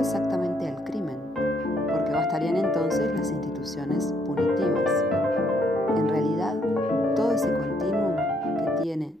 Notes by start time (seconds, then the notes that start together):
Already playing: A1 A2 E3 A3 C#4 E4 C#5 E5
1.36 D2 C5
1.64 F3 A3 D4
1.77 D5
1.88 E5
2.14 F5
2.41 F3 A3 D4
2.52 E5
2.64 D5
2.77 A#4
2.90 D2 C5
3.16 F#3 A3 D4
3.89 F#3 A3 D4
4.37 G2 A#4
4.49 C5
4.62 G3 A#3 F4 D5
4.76 C5
4.86 D5
5.11 G2 E5
5.24 C5
5.36 G3 A#3 E4 D5
5.49 C5
5.62 A#4
5.75 G4
5.88 A2 A4
6.15 F3 A3 D4
6.62 A2 A#4
6.76 C#5
6.89 E3 A3 C#4 E5
7.04 D5
7.16 E5
7.30 D5
7.42 D2 C5
7.69 F3 A3 D4
7.81 D5
7.93 E5
8.18 F5
8.29 G5
8.43 F3 A3 D4 F5
8.56 E5
8.67 D5